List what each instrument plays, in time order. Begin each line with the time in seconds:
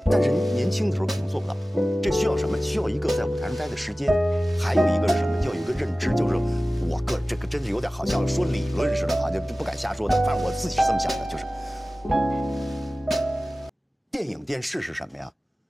Already playing: upright piano E5
0.06 upright bass G2, upright piano A3 B3 D4 F#4, brush sweep
0.10 upright piano B4 D5
1.08 brush sweep, snare, hi-hat pedal
1.74 upright piano G3 D4 E4 B4
2.07 upright bass D2, upright piano F#4 A4, brush sweep
3.08 upright piano B4, brush sweep, snare, hi-hat pedal
4.08 upright bass F2, upright piano G#4 D#5, brush sweep
4.74 upright piano G#3 C4 D#4 D#5 G5
5.08 upright piano G#4 F5, brush sweep, snare, hi-hat pedal
5.40 upright bass G#2
5.75 upright bass F2
6.02 upright piano G#3 C4
6.08 upright bass A#1, upright piano D4, brush sweep
6.13 upright piano F4
7.08 brush sweep, snare, hi-hat pedal
8.03 upright piano G3 B3
8.09 upright bass C2, upright piano D4, brush sweep, snare
8.14 upright piano E4
8.79 upright piano D5
9.09 upright piano E5, brush sweep, snare, hi-hat pedal
10.08 upright bass G1, upright piano F#5, brush sweep, snare
10.13 upright piano B4
10.78 upright piano E5 G5
11.09 brush sweep, snare, hi-hat pedal
12.05 upright piano G#3
12.09 upright bass C#2, upright piano B3 E5 G#5, brush sweep
12.13 upright piano C#4 E4
13.07 upright piano D#5, brush sweep, snare, hi-hat pedal
13.12 upright piano E5